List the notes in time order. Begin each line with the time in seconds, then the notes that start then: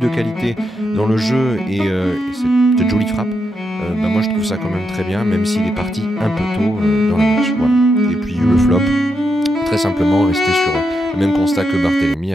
Already playing: E3
0.35 F#3
0.57 A3
0.76 G#3
1.17 A3
1.57 F#3
1.79 D#4
1.99 C#4
2.38 B3
2.77 A3
3.17 G#3
3.55 F#3
3.94 A3
4.34 G#3
4.56 E3
4.75 F#3
5.14 G#3
5.55 A3
5.75 F#3
5.95 G#3
6.16 E3
6.37 F#3
6.58 A3
6.76 G#3
7.17 A3
7.37 C#4
7.57 B3
7.96 G#3
8.35 G#2 B3
8.76 C#4
9.15 D4
9.55 E4
9.95 D4
10.35 F#4
10.75 E4
11.12 D4
11.55 C#4